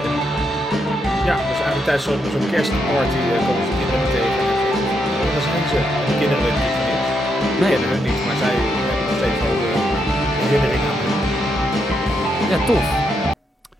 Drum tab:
CC |xxxxxxxx|xxxx----|xxxxxxxx|xxxxxxxx|
HH |--------|--------|--------|--------|
SD |----o---|----oooo|----o---|----o---|
FT |--------|--------|--------|--------|
BD |--o---oo|--------|o-o---oo|o------o|

CC |xxxxxxxx|xxxxxx--|x-------|--------|
HH |--------|--------|--o-o-o-|o-o-o-o-|
SD |----o---|----o-oo|--o---o-|--o---o-|
FT |--------|--------|--------|--------|
BD |--o---oo|--------|o--o-o-o|o--ooo-o|

CC |x--x----|--------|
HH |--o---o-|o-o-o---|
SD |--o---o-|--o---o-|
FT |--------|-------o|
BD |o--o-o-o|o--ooo--|